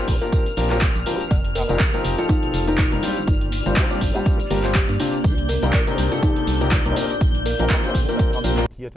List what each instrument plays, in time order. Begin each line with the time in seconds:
Already playing: ambient pad A#3, violin section F6
0.08 fm bass A#1, kick, open hi-hat, tambourine
0.22 grand piano A#2 C4 D4 F4 G4 A#4, kalimba A#4, ambient pad D5, closed hi-hat, tambourine
0.32 kick, closed hi-hat, tambourine
0.46 closed hi-hat, tambourine
0.57 fm bass A#1, grand piano A#2 C4 D4 F4 G4 A#4, open hi-hat, tambourine
0.70 grand piano A#2 C4 D4 F4 G4 A#4, clap, closed hi-hat, tambourine
0.81 kick, clap, closed hi-hat, tambourine
0.95 fm bass A#1, closed hi-hat, tambourine
1.06 grand piano F3 C4 D4 F4 G4 A#4, open hi-hat, tambourine
1.20 closed hi-hat, tambourine
1.31 fm bass F1, kick, closed hi-hat, tambourine
1.45 closed hi-hat
1.55 kalimba A#4, open hi-hat, tambourine
1.69 fm bass F1, grand piano F3 C4 D#4 F4 G4 A#4, closed hi-hat, tambourine
1.79 kick, clap, closed hi-hat, tambourine
1.94 grand piano F3 C4 D#4 F4 G4 A#4, closed hi-hat, tambourine
2.05 fm bass F1, open hi-hat, tambourine
2.18 grand piano F3 C4 D#4 F4 G4 A4, kalimba F4, closed hi-hat, tambourine
2.29 kalimba D#4, kick, closed hi-hat, tambourine
2.43 closed hi-hat
2.54 fm bass F1, open hi-hat, tambourine
2.67 grand piano F3 C4 D#4 F4 G4 A#4, kalimba D#4, closed hi-hat, tambourine
2.78 kick, clap, closed hi-hat, tambourine
2.92 fm bass F1, grand piano G3 C4 D#4 F4 G4 A#4, closed hi-hat
3.03 grand piano G3 C4 D4 F4 G4 C5, kalimba F4, open hi-hat, tambourine
3.17 kalimba F4, closed hi-hat, tambourine
3.28 fm bass G1, kick, closed hi-hat, tambourine
3.41 closed hi-hat
3.52 open hi-hat, tambourine
3.66 fm bass G1, grand piano G3 C4 D4 F4 G4 C5, closed hi-hat, tambourine
3.76 kick, clap, closed hi-hat, tambourine
3.91 grand piano G3 C4 D4 F4 G4 D5, closed hi-hat, tambourine
4.01 fm bass G1, kick, open hi-hat, tambourine
4.15 grand piano G3 C4 D4 F4 G4 C5, kalimba G4, closed hi-hat, tambourine
4.26 kick, closed hi-hat, tambourine
4.40 closed hi-hat, tambourine
4.50 fm bass G1, grand piano G3 C4 D4 F4 G4 A#4, kalimba G4, open hi-hat, tambourine
4.64 grand piano G3 C4 D4 F4 G4 C5, clap, closed hi-hat, tambourine
4.75 kalimba G4, kick, clap, closed hi-hat, tambourine
4.89 fm bass G2, closed hi-hat, tambourine
5.00 grand piano C3 C4 D4 F4 G4 C5, kalimba D4, open hi-hat, tambourine
5.13 closed hi-hat, tambourine
5.24 fm bass C2, violin section G6, kick, closed hi-hat, tambourine
5.38 closed hi-hat
5.49 kalimba A#4, open hi-hat, tambourine
5.63 fm bass C2, grand piano C3 C4 D4 D#4 G4 A#4, closed hi-hat, tambourine
5.73 kick, clap, closed hi-hat, tambourine
5.87 grand piano C3 C4 D4 D#4 G4 A#4, closed hi-hat, tambourine
5.98 fm bass C2, open hi-hat, tambourine
6.12 grand piano C3 C4 D4 D#4 G4 A4, kalimba F4, closed hi-hat, tambourine
6.23 kalimba D#4, kick, closed hi-hat, tambourine
6.36 closed hi-hat
6.47 fm bass C2, open hi-hat, tambourine
6.61 grand piano C3 C4 D4 D#4 G4 A#4, kalimba F4, closed hi-hat, tambourine
6.71 kalimba F4, kick, clap, closed hi-hat, tambourine
6.86 fm bass C2, grand piano C3 C4 D4 D#4 G4 A#4, closed hi-hat
6.96 grand piano A#2 C4 D4 D#4 G4 A#4, open hi-hat, tambourine
7.10 closed hi-hat, tambourine
7.21 fm bass A#1, kick, closed hi-hat, tambourine
7.35 closed hi-hat
7.46 kalimba A#4, open hi-hat, tambourine
7.59 fm bass A#1, grand piano A#2 C4 D4 F4 G4 A#4, closed hi-hat, tambourine
7.70 kick, clap, closed hi-hat, tambourine
7.84 grand piano A#2 C4 D4 F4 G4 C5, closed hi-hat, tambourine
7.95 fm bass A#1, kick, open hi-hat, tambourine
8.09 grand piano A#2 C4 D4 F4 G4 A#4, kalimba A#4, closed hi-hat, tambourine
8.19 kick, closed hi-hat, tambourine
8.33 closed hi-hat, tambourine
8.44 fm bass A#1, grand piano A#2 C4 D4 F4 G4 A#4, open hi-hat, tambourine
8.57 grand piano A#2 C4 D4 F4 G4 A#4, clap, closed hi-hat, tambourine